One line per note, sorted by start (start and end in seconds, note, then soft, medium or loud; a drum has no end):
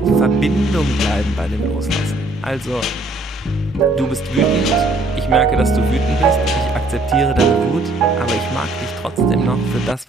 0.00 3.72 F3 soft
0.00 0.12 D#4 soft
0.00 0.17 E4 soft
0.00 0.11 G#4 soft
0.00 0.10 A#4 soft
0.00 0.10 B4 soft
0.07 1.86 C#2 medium
0.07 3.74 G#3 soft
0.07 brush sweep soft
0.11 3.76 B3 soft
0.11 3.78 D4 medium
0.99 snare soft
0.99 hi-hat pedal soft
1.59 3.75 A#3 soft
1.59 3.76 C#4 soft
1.89 3.41 G#1 medium
1.89 brush sweep soft
1.89 snare soft
2.82 snare soft
2.82 hi-hat pedal soft
3.45 3.73 G#1 soft
3.74 5.53 F#1 medium
3.74 brush sweep soft
3.79 5.55 G#4 soft
3.79 5.30 A#4 soft
3.79 4.42 C#5 medium
4.37 7.37 D#3 soft
4.37 5.56 G#3 soft
4.37 5.60 A#3 soft
4.37 7.38 C#4 soft
4.42 4.67 D#5 medium
4.65 snare soft
4.65 hi-hat pedal soft
4.72 5.26 F5 medium
5.31 7.06 A#4 medium
5.31 6.23 D#5 medium
5.31 6.24 F#5 medium
5.55 7.33 C#2 medium
5.55 7.36 G#3 soft
5.55 brush sweep soft
5.61 7.40 A#3 soft
6.23 7.36 C#5 medium
6.23 7.36 D#5 medium
6.23 7.07 G#5 medium
6.46 snare soft
6.46 hi-hat pedal soft
7.12 7.37 F#5 medium
7.35 9.13 F2 medium
7.35 9.18 F3 soft
7.35 9.17 G#3 soft
7.35 9.18 B3 soft
7.35 9.19 D#4 soft
7.35 brush sweep soft
7.35 snare soft
7.41 9.16 G#4 soft
7.41 8.01 B4 soft
7.41 7.97 F5 medium
8.01 9.15 B4 soft
8.01 9.16 D#5 soft
8.01 9.76 G#5 medium
8.28 snare soft
8.28 hi-hat pedal soft
9.18 9.92 A#1 medium
9.18 9.92 F#3 soft
9.18 9.92 G#3 soft
9.18 9.92 D4 soft
9.18 9.92 F4 soft
9.18 brush sweep soft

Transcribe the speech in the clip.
Verbindung bleiben bei dem Loslassen. Also, du bist wütend, ich merke, dass du wütend bist, ich akzeptiere deine Wut, aber ich mag dich trotzdem noch für das,